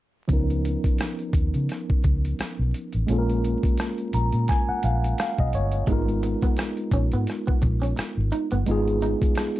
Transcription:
0.28 C#2 F3 B3 C#4 D#4, kick, closed hi-hat
0.33 A#4
0.50 closed hi-hat
0.65 closed hi-hat
0.84 kick, closed hi-hat
0.98 cross-stick, closed hi-hat
1.19 closed hi-hat
1.33 D#2, kick, closed hi-hat
1.54 C#3, closed hi-hat
1.69 cross-stick, closed hi-hat
1.90 muted fingered electric bass stroke, kick
2.04 C#2, kick, closed hi-hat
2.25 closed hi-hat
2.39 muted fingered electric bass stroke, cross-stick, closed hi-hat
2.59 B1
2.74 closed hi-hat
2.92 A1, closed hi-hat
3.07 A#1 G#3 A#3 C#4 F4, closed hi-hat
3.12 A4
3.18 A#4
3.30 closed hi-hat
3.44 closed hi-hat
3.63 kick, closed hi-hat
3.77 cross-stick, closed hi-hat
3.98 closed hi-hat
4.13 A#1 A#5, closed hi-hat
4.32 A#2, closed hi-hat
4.48 G#5, kick, cross-stick, closed hi-hat
4.69 F#5, muted fingered electric bass stroke
4.83 A#1 F5, closed hi-hat
5.04 closed hi-hat
5.18 F5, cross-stick, closed hi-hat
5.38 B1 D#5, kick
5.53 G1 C#5, closed hi-hat
5.71 closed hi-hat
5.87 G#1 G#3 B3 D#4, kick, closed hi-hat
5.91 F4 A#4
6.08 closed hi-hat
6.23 muted clean electric guitar stroke, closed hi-hat
6.42 B3, kick, closed hi-hat
6.57 muted clean electric guitar stroke, cross-stick, closed hi-hat
6.77 closed hi-hat
6.91 A#1 C#4, kick, closed hi-hat
7.12 G#2 B3, closed hi-hat
7.27 cross-stick, closed hi-hat
7.47 B3, muted fingered electric bass stroke, kick
7.62 A#1, muted clean electric guitar stroke, kick, closed hi-hat
7.82 C#4, closed hi-hat
7.97 muted clean electric guitar stroke, muted fingered electric bass stroke, cross-stick, closed hi-hat
8.17 G#1
8.32 D#4, closed hi-hat
8.51 G1 B3, closed hi-hat
8.66 G#1 G#3 B3 D#4 F4, closed hi-hat
8.71 G#4
8.88 closed hi-hat
9.02 D#4, closed hi-hat
9.22 kick, closed hi-hat
9.35 cross-stick, closed hi-hat
9.56 closed hi-hat

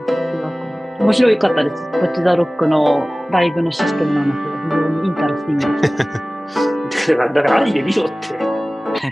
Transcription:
Already playing: A4 B4
0.08 E2 E3 C4 E4 G4 C5 E5
1.00 C4 E4 G4 C5 E5
1.47 C4 E4 G4 C5 D5
1.70 D5
1.93 C4 E4 G4 C5 E5
2.17 E5
2.40 D5
2.62 E5
2.86 C4 E4 G4 C5 G5
3.10 A5
3.32 B5
3.79 G2 D3 A3 D4 G4 A4 D5
4.70 A3 D4 G4 A4 D5
5.16 A3 D4 G4 A4 D5
5.62 A3 D4 G4 A4 D5
6.55 A3 D4 G4 A4 B4
7.47 A2 E3 A3 C#4 E4 A4 C#5
8.40 A3 C#4 E4 A4 C#5
8.85 A3 C#4 E4 A4 C#5

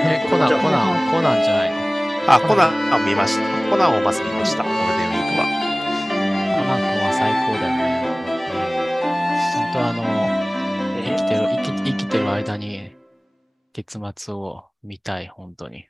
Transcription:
Already playing: C3 A4 E5
0.22 A2 C4 A4
0.47 C5
0.60 B4
0.72 C4 A4
1.21 G#2 D4 G#4 E5
1.70 D4 E4 D5
2.19 A2 E4 C5
2.67 D4 B4
3.16 C4 E4 A4
3.65 E4 C5
4.14 A2 E4 G4 C#5
4.39 G4 E5
4.51 D5
4.63 A2 G4 A4 C#5
4.88 G4
5.12 D2 F4 G5
5.37 F4
5.61 D2 F4 F5
5.86 F4
6.09 G2 F4 G4 D5
6.34 F4 F5
6.46 E5
6.57 G2 F4 D5
6.82 F4
7.06 C3 E4 A5
7.30 E4
7.54 C3 E4 A4 G5
7.78 E4 E5
8.02 E2 E4 G4 C5
8.27 E4 E5
8.39 D5
8.52 E2 E4 C5
8.77 E4
9.02 F2 D4 F4 A5
9.28 D4
9.53 F2 D4
9.78 D4 F5
10.02 G2 C4 E4 E5
10.28 C4
10.41 D5
10.53 G2 C4
10.79 C4 C5
11.05 G2 B3 D4 E5
11.30 B3
11.57 G2 B3 F4 D5
11.84 B3
12.10 C3 E4 C5

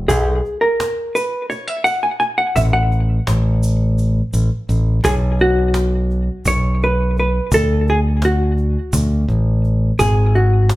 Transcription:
0.08 B1 G#4, cajon bass, shaker
0.45 cajon slap
0.61 A#4
0.80 cajon slap
1.15 B4, cajon slap, shaker
1.50 C#5, cajon slap, shaker
1.68 E5
1.84 F#5, cajon slap, shaker
2.03 G#5
2.20 G#5, cajon slap
2.38 F#5
2.56 A1 E5, cajon bass, shaker
2.73 F#5
2.92 cajon slap
3.27 A1, cajon slap
3.63 cajon slap, shaker
3.98 cajon slap, shaker
4.33 A1, cajon slap, shaker
4.68 A1, cajon slap, shaker
5.04 B1 G#4, cajon bass, shaker
5.39 F#4, cajon slap
5.74 cajon slap
6.10 cajon slap
6.45 B1 C#5, cajon bass, cajon slap, shaker
6.82 B4, cajon slap
7.17 B4, cajon slap
7.52 D2 A4, cajon bass, shaker
7.87 G#4, cajon slap
8.22 F#4, cajon slap
8.57 cajon slap
8.93 D2, cajon bass, shaker
9.28 A1, cajon slap
9.64 cajon slap
9.99 G#1 G#4, cajon bass, shaker
10.35 F#4, cajon slap
10.69 cajon slap

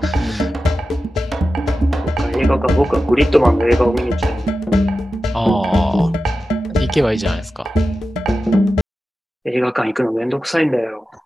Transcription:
0.03 bombo low, cowbell, high conga, low conga, shekere
0.14 bombo rim, djembe slap, djembe tone, djembe bass, shekere
0.29 djembe slap
0.40 cowbell, high conga, djembe tone
0.55 djembe slap
0.65 bombo low, cowbell, djembe slap, high conga, low conga, djembe bass, shekere
0.79 bombo rim
0.90 djembe slap, djembe tone, shekere
1.05 high conga
1.15 bombo rim, cowbell, high conga, djembe bass, shekere
1.32 djembe slap
1.41 bombo low, high conga, low conga
1.55 bombo rim, djembe tone
1.66 bombo rim, cowbell, djembe slap, djembe bass, shekere
1.80 bombo rim, high conga, djembe bass
1.91 bombo rim, djembe slap, djembe tone, shekere
2.06 bombo low, cowbell, high conga, low conga, shekere
2.17 bombo rim, djembe slap, djembe tone, djembe bass, shekere
2.33 djembe slap
2.43 cowbell, high conga, djembe bass
2.58 djembe slap
2.69 bombo low, cowbell, djembe tone, low conga, djembe bass, shekere
2.84 bombo rim, shekere
2.94 bombo rim, djembe slap, djembe tone
2.96 djembe tone, shekere
3.09 high conga
3.20 cowbell, high conga, djembe tone, djembe bass, shekere
3.34 djembe slap, shekere
3.45 bombo low, high conga, djembe tone, low conga, shekere
3.60 bombo rim
3.71 bombo rim, cowbell, djembe slap, high conga, djembe tone, djembe bass, shekere
3.85 djembe slap, high conga
3.96 djembe slap, high conga, djembe tone
4.10 bombo low, cowbell, low conga
4.22 bombo rim, djembe slap, high conga, djembe bass, shekere
4.36 high conga, djembe bass, shekere
4.47 cowbell, djembe slap, high conga
4.62 djembe slap, high conga
4.67 A3
4.72 G3, bombo low, cowbell, low conga, djembe bass, shekere
4.88 bombo rim
4.98 djembe slap, high conga, djembe tone
5.12 djembe slap, high conga
5.24 cowbell, djembe slap, djembe bass, shekere
5.37 high conga
5.46 A3, bombo rim, low conga
5.64 bombo rim, djembe slap
5.72 G3, bombo low, cowbell, high conga, djembe bass, shekere
5.90 G3, shekere
5.99 E3, djembe tone
6.14 cowbell, djembe slap, low conga
6.25 bombo rim, djembe slap, djembe bass, shekere
6.40 shekere
6.50 cowbell, high conga
6.65 djembe slap
6.75 bombo low, cowbell, djembe bass, low conga, shekere
6.90 bombo rim
7.00 djembe slap, djembe tone, high conga
7.15 high conga
7.25 cowbell, djembe slap, djembe bass, shekere
7.40 high conga
7.65 bombo rim, djembe slap
7.75 bombo low, cowbell, high conga, djembe bass, shekere
7.93 shekere
8.02 djembe tone
8.16 cowbell, djembe slap, low conga
8.26 A3, bombo rim, djembe slap, djembe bass, shekere
8.43 A3, shekere
8.52 G3, cowbell, high conga
8.67 djembe slap
8.77 bombo low, cowbell, low conga

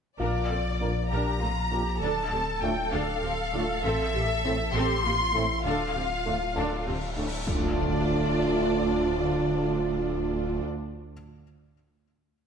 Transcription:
0.19 A#1 D4 F4 A#4 D5 F5
0.50 A#1 C4 A4
0.80 A#1 F2 A#3 D4 F4 A#4
1.11 A#1 D4 G4 A#4 A#5
1.41 A#1 A3 C4 F4
1.71 A#1 F2 A#3 D4 F4 G4 A#4
2.01 D1 D2 D4 A4 A5
2.32 D2 C4 G4
2.62 D2 A2 A3 D4 F4 A4 G5
2.92 D2 D4 A4 F5
3.22 D2 C4 G4
3.53 D2 A2 A3 D4 F4 A4
3.83 A1 C4 A4 E5
4.14 A1 A#3 G4
4.44 A1 A2 A3 C4 A4
4.74 A1 C4 G4 A4 C6
5.04 A1 A#3 F4 G4
5.33 A1 A2 A3 C4 E4 A4
5.64 D1 D2 D4 F4 A4 F5, cymbal swell
5.95 D2 C4 G4
6.25 D2 A2 A3 D4 A4
6.56 D2 D4 A4 A5
6.87 D2 C4 G4
7.16 D2 A2 A3 D4 A4
7.47 D1 D2 A2 A3 D4 F4 D5, impact

